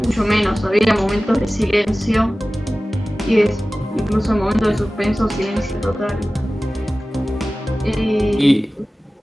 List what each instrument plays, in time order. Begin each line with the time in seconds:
0.04 analog synth bass G1, analog synth pad G3 A#3 D4, synth arpeggio sound A#3, kick, closed hi-hat, crash
0.17 analog synth bass G1
0.30 analog synth bass G1, synth arpeggio sound A#4, closed hi-hat
0.43 analog synth bass F1, closed hi-hat
0.56 analog synth bass G1, synth arpeggio sound A#3, closed hi-hat, mid tom
0.83 analog synth bass G1, synth arpeggio sound A#3, closed hi-hat
0.96 analog synth bass G1, closed hi-hat
1.09 analog synth bass G1, synth arpeggio sound G4, snare, closed hi-hat
1.35 analog synth bass G1, synth arpeggio sound A#4, closed hi-hat
1.48 analog synth bass G1, closed hi-hat
1.62 analog synth bass G1, synth arpeggio sound A#5, kick, closed hi-hat
1.88 analog synth bass G1, synth arpeggio sound G4, closed hi-hat
2.01 analog synth bass G1, closed hi-hat
2.14 analog synth bass G1, analog synth pad C4 D#4, synth arpeggio sound C4, kick, closed hi-hat
2.27 analog synth bass G2
2.41 analog synth bass G1, synth arpeggio sound C5, closed hi-hat
2.54 analog synth bass G1, closed hi-hat
2.67 analog synth bass G1, synth arpeggio sound C4, closed hi-hat
2.93 analog synth bass G1, synth arpeggio sound C4, closed hi-hat, mid tom
3.06 analog synth bass G1, closed hi-hat
3.20 analog synth bass G1, synth arpeggio sound G4, snare, closed hi-hat
3.46 analog synth bass G1, synth arpeggio sound C5, closed hi-hat
3.59 analog synth bass G1, closed hi-hat
3.72 analog synth bass G1, synth arpeggio sound C6, closed hi-hat
3.98 analog synth bass G1, synth arpeggio sound G4, closed hi-hat
4.12 analog synth bass D2, closed hi-hat
4.25 analog synth bass F1, analog synth pad G#3 F4, synth arpeggio sound C4, kick, closed hi-hat
4.38 analog synth bass F1
4.51 analog synth bass F1, synth arpeggio sound C5, closed hi-hat
4.64 analog synth bass D#1, closed hi-hat
4.78 analog synth bass F1, synth arpeggio sound C4, kick, closed hi-hat, mid tom
5.04 analog synth bass F1, synth arpeggio sound C4, closed hi-hat
5.17 analog synth bass F1, closed hi-hat
5.30 analog synth bass F1, synth arpeggio sound G#4, snare, closed hi-hat
5.56 analog synth bass F1, synth arpeggio sound C5, closed hi-hat
5.70 analog synth bass F1, closed hi-hat
5.83 analog synth bass F1, synth arpeggio sound C6, closed hi-hat
6.09 analog synth bass F1, synth arpeggio sound G#4, closed hi-hat
6.22 analog synth bass F1, closed hi-hat
6.35 analog synth bass C2, analog synth pad C3 D#4 G4, synth arpeggio sound C4, kick, closed hi-hat
6.48 analog synth bass G1
6.62 analog synth bass C2, synth arpeggio sound C5, closed hi-hat
6.75 analog synth bass C2, closed hi-hat
6.88 analog synth bass C2, synth arpeggio sound C4, kick, closed hi-hat
7.14 analog synth bass C2, synth arpeggio sound C4, closed hi-hat
7.28 analog synth bass C2, closed hi-hat
7.41 analog synth bass C2, synth arpeggio sound G4, snare, closed hi-hat
7.67 analog synth bass C2, synth arpeggio sound C5, closed hi-hat
7.80 analog synth bass C2, closed hi-hat
7.93 analog synth bass G1, synth arpeggio sound C6, closed hi-hat
8.20 analog synth bass G1, synth arpeggio sound G4, closed hi-hat
8.33 analog synth bass C2, closed hi-hat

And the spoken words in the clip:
mucho menos. Había momentos de silencio y de- incluso momentos de suspenso, silencio total. Eh, Y